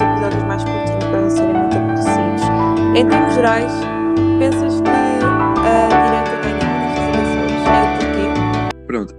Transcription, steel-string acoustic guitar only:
0.00 0.30 A2 medium
0.00 0.34 G3 medium
0.00 0.66 D4 medium
0.31 1.70 A2 medium
0.66 2.06 D4 medium
1.01 2.41 E3 medium
1.36 2.76 A3 medium
1.71 3.11 A2 medium
2.07 3.85 D4 medium
2.42 3.81 E3 medium
2.77 3.46 A3 medium
3.12 4.51 A2 medium
3.47 6.07 A3 medium
3.82 5.19 E3 medium
4.17 5.55 D4 medium
4.52 5.98 A2 medium
4.86 5.98 G4 medium
5.20 5.98 E3 medium
5.56 6.42 D4 medium
5.90 6.60 D3 medium
6.08 7.12 A3 medium
6.26 6.96 F#3 medium
6.43 7.83 D4 medium
6.61 8.00 D3 medium
6.96 7.65 F#3 medium
7.13 7.47 A3 medium
7.49 8.52 A3 medium
7.66 8.35 F#3 medium
7.83 8.71 D4 medium
8.00 8.70 D3 medium
8.35 8.71 F#3 medium
8.53 8.71 A3 medium

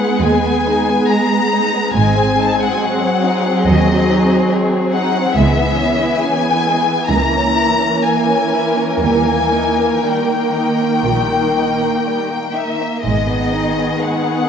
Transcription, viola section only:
0.00 2.77 G#3 soft
0.00 1.91 B3 soft
1.96 5.32 C4 soft
2.81 5.37 F#3 soft
5.36 10.00 E3 soft
5.36 7.12 B3 soft
7.12 12.83 A#3 soft
10.05 12.83 D#3 soft
13.04 14.48 D#3 soft
13.04 14.48 B3 soft

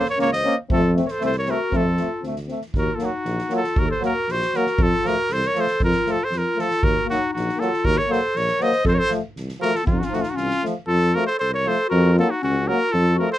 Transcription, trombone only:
0.19 0.29 A#3 medium
0.45 0.55 A#3 medium
0.71 0.81 A3 medium
0.95 1.05 A3 medium
1.20 1.31 A3 medium
1.48 1.58 A3 medium
1.73 1.83 A3 medium
2.00 2.09 A3 medium
2.26 2.36 A3 medium
2.51 2.60 A3 medium
3.00 3.10 F#3 medium
3.51 3.61 F#3 medium
4.00 4.11 F#3 medium
4.54 4.64 F#3 medium
5.04 5.14 F3 medium
5.55 5.65 F3 medium
6.08 6.17 F3 medium
6.58 6.68 F3 medium
7.10 7.20 F#3 medium
7.61 7.70 F#3 medium
8.10 8.20 F#3 medium
8.60 8.70 F#3 medium
9.08 9.19 F3 medium
9.60 9.71 F3 medium
10.11 10.21 F3 medium
10.64 10.74 F3 medium
11.15 11.25 F3 medium
11.66 11.76 F3 medium
12.20 12.29 F#3 medium
12.67 12.77 F#3 medium
13.19 13.29 F3 medium

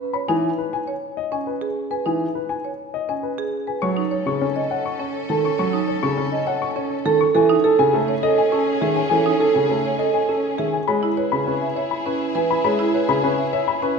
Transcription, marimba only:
0.14 0.33 C#5 medium
0.29 0.48 D#4 medium
0.87 1.07 C#5 medium
1.32 1.51 C#4 medium
1.61 1.80 G#4 medium
1.91 2.10 B4 medium
2.06 2.25 D#4 medium
2.65 2.83 C#5 soft
3.09 3.28 C#4 soft
3.38 3.57 G#4 medium
3.67 3.86 B4 soft
3.82 4.01 C#5 medium
3.97 4.16 D#4 medium
4.11 4.30 C#5 medium
4.56 4.75 D#5 medium
4.70 4.89 C#5 medium
5.00 5.19 C#4 medium
5.29 5.48 A4 medium
5.58 5.77 C#5 medium
5.73 5.92 D#4 medium
5.88 6.07 C#5 medium
6.32 6.51 D#5 medium
6.47 6.66 C#5 medium
6.76 6.95 C#4 medium
7.06 7.25 A4 medium
7.35 7.54 A4 medium
7.49 7.69 D#4 medium
7.64 7.83 A4 medium
8.08 8.27 C#5 medium
8.23 8.42 A4 medium
8.52 8.71 C#4 medium
8.82 9.01 G#4 medium
9.11 9.30 A4 medium
9.26 9.45 D#4 medium
9.40 9.60 A4 medium
9.85 10.04 C#5 medium
9.99 10.19 A4 medium
10.29 10.48 C#4 soft
10.58 10.77 G#4 medium
10.88 11.07 C#5 medium
11.03 11.22 E4 medium
11.17 11.36 C#5 medium
11.61 11.80 E5 medium
11.77 11.95 C#5 medium
12.06 12.25 C#4 medium
12.35 12.54 B4 medium
12.65 12.83 C#5 medium
12.79 12.98 E4 medium
12.94 13.13 C#5 medium
13.38 13.57 E5 medium
13.53 13.72 C#5 medium
13.82 13.98 C#4 medium

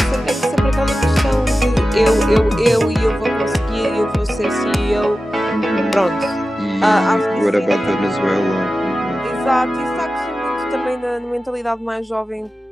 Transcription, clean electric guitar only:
0.28 0.38 C#4 medium
0.43 0.53 B3 medium
0.58 0.68 G#3 medium
0.88 muted clean electric guitar stroke soft
1.03 1.12 B3 medium
1.17 1.27 G#3 medium
1.47 muted clean electric guitar stroke soft
1.62 1.71 B3 medium
1.77 muted clean electric guitar stroke soft
2.06 2.16 C#4 medium
2.21 2.31 C#4 medium
2.36 muted clean electric guitar stroke soft
2.66 2.76 B3 medium
2.81 2.90 D#4 medium
3.10 muted clean electric guitar stroke soft
3.25 3.35 B3 medium
3.40 3.50 C#4 medium
3.85 3.94 C#4 medium
4.15 muted clean electric guitar stroke soft
4.29 4.39 B3 medium
4.44 4.54 C#4 medium
5.04 5.13 C#4 medium
5.48 muted clean electric guitar stroke soft
5.63 5.73 B3 medium
5.78 5.87 C#4 medium
6.22 6.32 C#4 medium
7.71 7.89 C#4 medium

